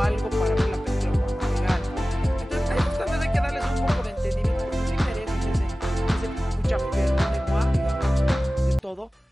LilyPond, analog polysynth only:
\new Staff \with { instrumentName = "Analog polysynth" } { \time 4/4 \key f \lydian \tempo 4 = 109 <b d' f' g'>8 <b d' f' g'>4 <b d' f' g'>4 <b d' f' g'>4 <c' e' f' a'>8~ | <c' e' f' a'>8 <c' e' f' a'>4 <c' f' a'>4. r4 | <c' e' f' a'>8 <c' e' f' c''>4 <c' e' f' a'>4 <c' e' f' a'>4 r8 | <c' e' g' b'>8 <c' e' g' b'>4 <c' e' g' b'>4. r4 | }